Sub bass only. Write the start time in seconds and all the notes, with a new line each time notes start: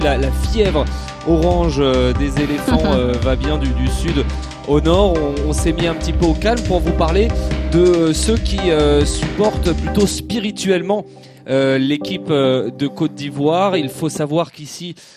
Already playing: C2
1.29 C2
1.94 C2
2.71 D2
3.22 C2
4.72 C2
5.37 C2
6.01 C2
6.22 A#1
6.65 C2
8.15 C2
8.80 C2
9.57 D2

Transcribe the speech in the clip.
La, fièvre orange euh, des éléphants euh, va bien du, sud au nord. On, s'est mis un petit peu au calme pour vous parler de ceux qui supportent plutôt spirituellement l'équipe de Côte d'Ivoire. Il faut savoir qu'ici,